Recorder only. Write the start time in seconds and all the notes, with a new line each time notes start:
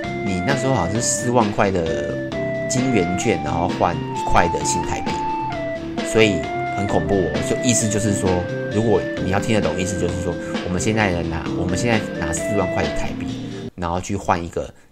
0.03 F5
0.49 E5
0.94 D5
1.86 D5
2.32 E5
2.77 F5
3.22 G5
3.67 A#5
4.14 A5
4.59 A5
4.82 A#5
4.93 G5
5.05 A5
5.50 F5
5.55 E5
5.96 F5
6.01 E5
6.42 F5
6.88 D5
7.06 E5
7.11 D5
7.34 E5
7.80 D5
8.26 C5
8.72 D5
9.17 C5
11.69 D5
11.93 C5
12.16 D5
12.38 E5